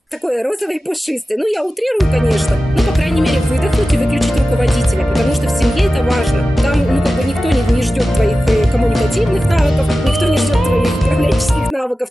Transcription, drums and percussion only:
0.11 closed hi-hat
0.59 closed hi-hat
1.06 closed hi-hat
1.54 closed hi-hat
2.00 kick, closed hi-hat
2.31 snare, closed hi-hat
2.48 kick, closed hi-hat
2.77 kick, snare, closed hi-hat
2.95 kick, closed hi-hat
3.26 snare, closed hi-hat
3.43 closed hi-hat
3.73 kick, snare, closed hi-hat
3.90 kick, closed hi-hat
4.20 snare, closed hi-hat
4.37 kick, closed hi-hat
4.67 kick, snare, closed hi-hat
4.84 kick, closed hi-hat
5.15 snare, closed hi-hat
5.32 closed hi-hat
5.62 kick, snare, closed hi-hat
5.79 kick, closed hi-hat
6.10 snare, closed hi-hat
6.27 kick, closed hi-hat
6.57 kick, snare, closed hi-hat
6.74 kick, closed hi-hat
7.06 snare, closed hi-hat
7.21 closed hi-hat
7.52 kick, snare, closed hi-hat
7.69 kick, closed hi-hat
8.00 snare, closed hi-hat
8.16 kick, closed hi-hat
8.47 kick, snare, closed hi-hat
8.64 kick, closed hi-hat
8.95 snare, closed hi-hat
9.11 snare
9.27 high tom
9.42 mid tom
9.51 floor tom
9.58 kick, crash
9.89 snare, closed hi-hat
10.06 kick, closed hi-hat
10.36 snare, closed hi-hat
10.53 kick, closed hi-hat
10.85 snare, closed hi-hat
11.01 kick, closed hi-hat
11.32 kick, snare, closed hi-hat
11.49 kick, closed hi-hat

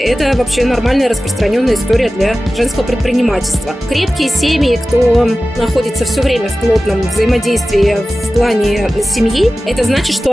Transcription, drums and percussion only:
0.06 closed hi-hat
0.19 closed hi-hat
0.32 kick, snare, closed hi-hat
0.46 closed hi-hat
0.60 closed hi-hat
0.74 closed hi-hat
0.86 kick, closed hi-hat
1.00 closed hi-hat
1.27 closed hi-hat
1.40 kick, snare, closed hi-hat
1.54 closed hi-hat
1.67 closed hi-hat
1.80 closed hi-hat
1.93 kick, closed hi-hat
2.08 closed hi-hat
2.20 closed hi-hat
2.34 closed hi-hat
2.46 kick, snare, closed hi-hat
2.61 closed hi-hat
2.74 closed hi-hat
2.87 closed hi-hat
3.00 kick, closed hi-hat
3.14 closed hi-hat
3.41 closed hi-hat
3.54 kick, snare, closed hi-hat
3.67 closed hi-hat
3.81 closed hi-hat
3.94 closed hi-hat
4.07 kick, closed hi-hat
4.22 closed hi-hat
4.35 closed hi-hat
4.49 closed hi-hat
4.61 kick, snare, closed hi-hat
4.76 closed hi-hat
4.89 closed hi-hat
5.02 closed hi-hat
5.15 kick, closed hi-hat
5.28 closed hi-hat
5.55 closed hi-hat
5.68 kick, snare, closed hi-hat
5.83 closed hi-hat
5.96 closed hi-hat
6.09 closed hi-hat
6.22 kick, closed hi-hat
6.36 closed hi-hat
6.48 closed hi-hat
6.63 closed hi-hat
6.76 kick, snare, closed hi-hat
6.89 closed hi-hat
7.03 closed hi-hat
7.16 closed hi-hat
7.29 kick, closed hi-hat
7.42 closed hi-hat
7.70 closed hi-hat
7.82 kick, snare, closed hi-hat
7.96 closed hi-hat
8.09 closed hi-hat
8.23 closed hi-hat
8.36 kick, closed hi-hat
8.50 closed hi-hat
8.64 closed hi-hat
8.77 closed hi-hat
8.89 kick, snare, closed hi-hat
9.04 closed hi-hat
9.17 closed hi-hat
9.30 closed hi-hat
9.43 kick, closed hi-hat
9.57 closed hi-hat
9.83 closed hi-hat
9.96 kick, snare, closed hi-hat
10.10 closed hi-hat
10.24 closed hi-hat

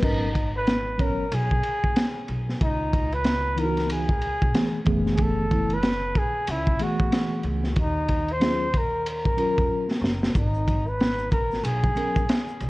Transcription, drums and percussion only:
0.03 kick, crash
0.35 kick, ride
0.67 snare, hi-hat pedal, ride
0.99 kick, ride
1.32 ride
1.51 kick
1.63 ride
1.84 kick
1.96 snare, hi-hat pedal, ride
2.28 ride
2.49 snare
2.61 kick, ride
2.93 kick, ride
3.12 ride
3.24 snare, hi-hat pedal, ride
3.58 ride
3.77 snare, ride
3.90 ride
4.09 kick
4.22 ride
4.42 kick
4.54 snare, hi-hat pedal, ride
4.86 kick, ride
5.06 snare
5.17 kick, ride
5.51 kick, ride
5.70 ride
5.83 snare, hi-hat pedal, ride
6.15 kick, ride
6.47 ride
6.67 kick
6.79 ride
7.00 kick
7.12 snare, hi-hat pedal, ride
7.43 ride
7.64 snare
7.76 kick, ride
8.08 kick, ride
8.28 ride
8.41 snare, hi-hat pedal, ride
8.74 kick, ride
9.06 ride
9.25 kick
9.38 ride
9.58 kick, ride
9.91 snare
10.04 snare
10.23 snare
10.35 kick, ride, shaker
10.54 shaker
10.67 kick, ride, high conga, shaker
10.87 shaker
10.99 snare, hi-hat pedal, ride, shaker
11.19 shaker
11.31 kick, ride, low conga, shaker
11.51 snare, shaker
11.64 ride, shaker
11.83 kick, high conga, shaker
11.96 ride, low conga, shaker
12.16 kick, ride, high conga, shaker
12.29 snare, hi-hat pedal, ride, shaker
12.48 shaker
12.60 ride, low conga, shaker

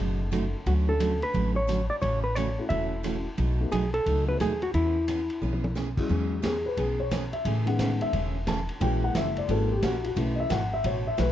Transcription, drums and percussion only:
0.33 hi-hat pedal, ride
0.66 kick, ride
1.00 hi-hat pedal, ride
1.22 ride
1.34 kick, ride
1.69 hi-hat pedal, ride
2.02 kick, ride
2.36 hi-hat pedal, ride
2.70 kick, ride
3.04 hi-hat pedal, ride
3.38 kick, ride
3.72 hi-hat pedal, ride
3.94 ride
4.06 kick, ride
4.40 hi-hat pedal, ride
4.62 ride
4.74 kick, ride
5.08 hi-hat pedal, ride
5.30 ride
5.42 high tom
5.53 high tom
5.64 high tom
5.76 snare, hi-hat pedal
5.97 kick, crash
6.09 kick
6.43 kick, snare, hi-hat pedal, ride
6.77 kick, ride
7.11 kick, snare, hi-hat pedal, ride
7.33 ride
7.45 kick, ride
7.67 ride
7.79 kick, snare, hi-hat pedal, ride
8.01 ride
8.13 kick, ride
8.47 kick, snare, hi-hat pedal, ride
8.69 ride
8.81 kick, ride
9.15 kick, snare, hi-hat pedal, ride
9.37 ride
9.49 kick, ride
9.83 kick, snare, hi-hat pedal, ride
10.04 ride
10.17 kick, ride
10.50 kick, snare, hi-hat pedal, ride
10.84 kick, ride
11.18 kick, snare, hi-hat pedal, ride

